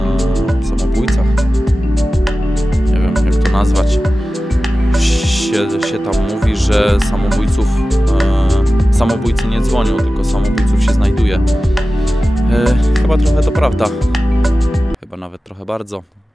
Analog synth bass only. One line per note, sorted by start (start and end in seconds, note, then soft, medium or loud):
0.00 0.41 E1 medium
0.65 1.00 E1 loud
1.08 1.60 A1 medium
1.67 2.04 A1 loud
2.13 2.78 E1 medium
2.86 3.06 A1 loud
3.16 3.97 A1 medium
4.51 5.16 A1 medium
6.13 6.23 E1 loud
6.42 6.79 A1 loud
6.88 7.54 E1 medium
7.61 7.81 G1 loud
7.91 9.02 A1 medium
9.26 9.91 E1 medium
10.15 10.50 E1 loud
10.58 11.10 A1 medium
11.18 11.54 A1 loud
11.64 12.29 E1 medium
12.36 12.56 A1 medium
12.66 13.47 A1 medium
14.01 14.66 A1 medium
14.90 14.95 E1 loud